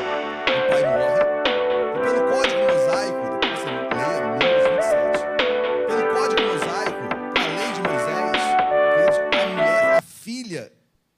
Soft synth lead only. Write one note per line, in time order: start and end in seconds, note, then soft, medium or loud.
0.47 0.85 C5 loud
0.84 0.95 E5 loud
0.96 1.46 D5 loud
1.45 1.83 B4 loud
1.82 1.96 A4 medium
1.94 2.30 B4 loud
2.31 2.43 C5 medium
2.43 3.63 C5 loud
4.41 4.79 C5 loud
4.78 4.92 E5 loud
4.90 5.41 D5 loud
5.39 5.88 B4 loud
5.89 7.32 A4 medium
8.34 8.68 F#5 loud
8.71 9.28 D5 loud
9.33 9.44 D5 medium
9.57 9.99 E5 loud